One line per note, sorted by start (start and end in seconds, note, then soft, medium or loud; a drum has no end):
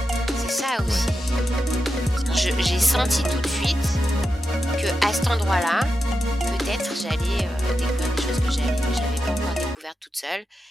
0.00 0.45 A#1 loud
0.00 0.47 A#3 medium
0.00 0.47 A#4 medium
0.00 0.47 C#5 medium
0.00 0.47 F5 medium
0.00 0.47 C#6 loud
0.09 0.39 F5 medium
0.09 closed hi-hat soft
0.13 closed hi-hat medium
0.16 closed hi-hat medium
0.29 snare loud
0.29 closed hi-hat medium
0.49 0.71 C#5 medium
0.49 closed hi-hat medium
0.59 snare soft
0.68 closed hi-hat medium
0.79 0.86 A#1 medium
0.79 0.86 A#3 medium
0.79 0.86 A#4 medium
0.79 0.86 C#5 medium
0.79 0.86 F5 medium
0.79 0.86 A#5 medium
0.79 high woodblock medium
0.88 1.06 A#1 loud
0.88 1.06 A#3 medium
0.88 1.06 A#4 medium
0.88 1.06 C#5 medium
0.88 1.06 F5 medium
0.88 1.06 A#5 medium
0.88 closed hi-hat soft
0.93 closed hi-hat medium
1.08 2.05 B1 loud
1.08 1.13 A#3 medium
1.08 2.04 B3 medium
1.08 2.04 F#4 medium
1.08 2.04 A#4 medium
1.08 2.04 C#5 medium
1.08 2.04 D#5 loud
1.08 1.30 D#5 loud
1.08 kick loud
1.08 closed hi-hat medium
1.08 crash medium
1.18 1.23 B3 loud
1.27 1.31 C#4 medium
1.27 closed hi-hat medium
1.38 1.43 A#3 loud
1.38 1.53 B4 medium
1.47 1.55 B3 loud
1.47 closed hi-hat medium
1.58 1.62 C#4 medium
1.58 1.87 B4 loud
1.67 1.75 D#4 loud
1.67 closed hi-hat soft
1.70 closed hi-hat medium
1.73 closed hi-hat medium
1.77 1.82 B3 medium
1.87 1.92 C#4 loud
1.87 snare loud
1.87 closed hi-hat medium
1.97 2.02 A#3 loud
1.97 2.26 B4 medium
2.06 2.64 B1 medium
2.06 2.10 A#3 medium
2.06 2.63 B3 loud
2.06 2.63 F#4 medium
2.06 2.64 A#4 medium
2.06 2.64 C#5 medium
2.06 2.64 F#5 loud
2.06 closed hi-hat medium
2.17 2.22 C#4 loud
2.17 high woodblock medium
2.26 2.31 A#3 medium
2.26 closed hi-hat medium
2.37 2.41 B3 medium
2.37 2.59 D#5 loud
2.46 2.49 C#4 medium
2.46 closed hi-hat medium
2.51 closed hi-hat medium
2.56 2.61 A#3 loud
2.66 3.63 C#2 loud
2.66 2.71 G#3 medium
2.66 3.63 C#4 medium
2.66 3.63 G#4 medium
2.66 3.63 B4 medium
2.66 3.63 D#5 medium
2.66 2.88 F5 loud
2.66 3.63 A#5 loud
2.66 closed hi-hat medium
2.76 2.81 B3 loud
2.85 2.89 C#4 medium
2.85 closed hi-hat medium
2.96 3.01 G#3 loud
2.96 3.18 D#5 medium
3.05 3.13 B3 loud
3.05 closed hi-hat medium
3.16 3.20 C#4 medium
3.25 3.33 F4 loud
3.25 3.55 D#5 medium
3.25 closed hi-hat medium
3.29 closed hi-hat medium
3.32 3.40 B3 medium
3.32 closed hi-hat medium
3.45 3.50 C#4 loud
3.45 snare loud
3.45 closed hi-hat medium
3.55 3.60 G#3 loud
3.64 3.82 C#2 medium
3.64 3.68 G#3 medium
3.64 3.82 C#4 loud
3.64 3.82 G#4 medium
3.64 3.82 B4 medium
3.64 3.82 D#5 medium
3.64 3.87 F5 medium
3.64 3.82 A#5 loud
3.64 closed hi-hat medium
3.75 3.80 C#4 loud
3.84 3.93 C#2 loud
3.84 3.89 G#3 medium
3.84 3.92 C#4 medium
3.84 3.92 G#4 medium
3.84 3.92 B4 medium
3.84 3.92 D#5 medium
3.84 3.92 G#5 loud
3.84 closed hi-hat medium
3.95 4.25 C#2 medium
3.95 3.99 B3 medium
3.95 4.22 C#4 medium
3.95 4.22 G#4 medium
3.95 4.22 B4 medium
3.95 4.22 D#5 medium
3.95 4.22 A#5 medium
4.04 4.07 C#4 medium
4.04 closed hi-hat medium
4.09 closed hi-hat medium
4.14 4.19 G#3 loud
4.24 5.21 D#2 loud
4.24 4.29 A#3 medium
4.24 5.20 D#4 loud
4.24 5.20 A#4 medium
4.24 5.20 C#5 medium
4.24 4.46 F5 loud
4.24 5.20 F5 medium
4.24 5.20 F#5 loud
4.24 kick loud
4.24 closed hi-hat medium
4.34 4.39 C#4 loud
4.43 4.46 D#4 medium
4.43 closed hi-hat medium
4.54 4.58 A#3 loud
4.54 4.68 C#5 medium
4.63 4.71 C#4 loud
4.63 closed hi-hat medium
4.74 4.78 D#4 medium
4.74 5.02 C#5 loud
4.83 4.91 F4 loud
4.83 closed hi-hat medium
4.86 closed hi-hat medium
4.89 4.98 C#4 medium
4.89 closed hi-hat medium
5.02 5.08 D#4 medium
5.02 snare loud
5.02 closed hi-hat medium
5.13 5.18 A#3 loud
5.13 5.42 C#5 loud
5.22 5.59 D#2 medium
5.22 5.25 A#3 medium
5.22 5.61 D#4 medium
5.22 5.61 A#4 medium
5.22 5.61 C#5 medium
5.22 5.61 F5 medium
5.22 5.61 F#5 loud
5.22 closed hi-hat medium
5.33 5.37 D#4 loud
5.33 high woodblock medium
5.42 5.47 A#3 medium
5.42 closed hi-hat medium
5.52 5.57 C#4 medium
5.52 5.75 F5 loud
5.62 5.65 C#4 medium
5.62 closed hi-hat medium
5.67 closed hi-hat medium
5.72 5.77 G#3 loud
5.81 6.77 A#1 loud
5.81 5.87 G#3 medium
5.81 6.78 A#3 medium
5.81 6.78 A#4 medium
5.81 6.78 C#5 medium
5.81 6.78 F5 medium
5.81 6.04 F5 loud
5.81 6.78 C#6 loud
5.81 closed hi-hat medium
5.92 5.97 A#3 loud
6.01 6.04 C#4 medium
6.01 closed hi-hat medium
6.11 6.16 G#3 loud
6.11 6.34 F5 medium
6.21 6.29 A#3 loud
6.21 closed hi-hat medium
6.31 6.36 C#4 medium
6.41 6.48 F4 loud
6.41 6.71 F5 loud
6.41 closed hi-hat soft
6.44 closed hi-hat medium
6.47 6.56 A#3 medium
6.47 closed hi-hat medium
6.60 6.66 C#4 loud
6.60 snare loud
6.60 closed hi-hat medium
6.71 6.76 G#3 loud
6.80 6.83 G#3 loud
6.80 7.02 C#5 loud
6.80 closed hi-hat medium
6.91 6.95 F4 loud
6.91 snare soft
7.00 7.05 G#3 medium
7.00 closed hi-hat medium
7.10 7.18 A#1 loud
7.10 7.17 A#3 medium
7.10 7.13 F4 medium
7.10 7.17 A#4 medium
7.10 7.17 C#5 medium
7.10 7.17 F5 medium
7.10 7.17 A#5 medium
7.10 high woodblock medium
7.20 7.38 A#1 loud
7.20 7.27 G#3 medium
7.20 7.37 A#3 medium
7.20 7.37 A#4 medium
7.20 7.37 C#5 medium
7.20 7.37 F5 medium
7.20 7.37 A#5 medium
7.20 closed hi-hat soft
7.25 closed hi-hat medium
7.30 7.33 F4 medium
7.39 8.36 B1 loud
7.39 7.45 A#3 medium
7.39 8.36 B3 loud
7.39 8.36 F#4 medium
7.39 8.36 A#4 medium
7.39 8.36 C#5 medium
7.39 7.61 D#5 loud
7.39 8.36 D#5 loud
7.39 kick loud
7.39 closed hi-hat medium
7.50 7.55 B3 loud
7.59 7.64 F#4 medium
7.59 closed hi-hat medium
7.69 7.74 A#3 loud
7.69 7.84 B4 medium
7.79 7.87 B3 loud
7.79 closed hi-hat medium
7.89 7.94 C#4 medium
7.89 8.18 B4 loud
7.99 8.07 D#4 loud
7.99 closed hi-hat soft
8.02 closed hi-hat medium
8.05 closed hi-hat medium
8.09 8.14 B3 medium
8.18 8.24 C#4 loud
8.18 snare loud
8.18 closed hi-hat medium
8.28 8.34 A#3 loud
8.28 8.58 B4 loud
8.38 8.99 B1 medium
8.38 8.41 A#3 medium
8.38 8.95 B3 medium
8.38 8.95 F#4 medium
8.38 8.95 A#4 medium
8.38 8.95 C#5 medium
8.38 8.95 F#5 medium
8.38 closed hi-hat medium
8.48 8.53 C#4 loud
8.48 high woodblock medium
8.58 8.63 A#3 medium
8.58 closed hi-hat medium
8.68 8.73 B3 medium
8.68 8.90 D#5 loud
8.78 8.81 C#4 medium
8.78 closed hi-hat soft
8.83 closed hi-hat medium
8.88 8.93 A#3 loud
8.97 9.75 C#2 loud
8.97 9.03 G#3 medium
8.97 9.75 C#4 medium
8.97 9.75 G#4 medium
8.97 9.75 B4 medium
8.97 9.75 D#5 medium
8.97 9.19 F5 loud
8.97 9.75 A#5 loud
8.97 closed hi-hat medium
9.08 9.12 B3 loud
9.17 9.22 G#4 medium
9.17 closed hi-hat medium
9.27 9.32 G#3 loud
9.27 9.49 D#5 loud
9.37 9.45 B3 loud
9.37 closed hi-hat medium
9.47 9.52 C#4 medium
9.56 9.64 F4 loud
9.56 9.75 D#5 medium
9.56 closed hi-hat soft
9.60 closed hi-hat medium
9.63 9.71 B3 medium
9.63 closed hi-hat medium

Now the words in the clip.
C'est ça aussi. J'ai senti tout de suite que à cet endroit-là, peut-être j'allais euh, découvrir des choses que j'allais, j'avais pas encore découvertes toute seule.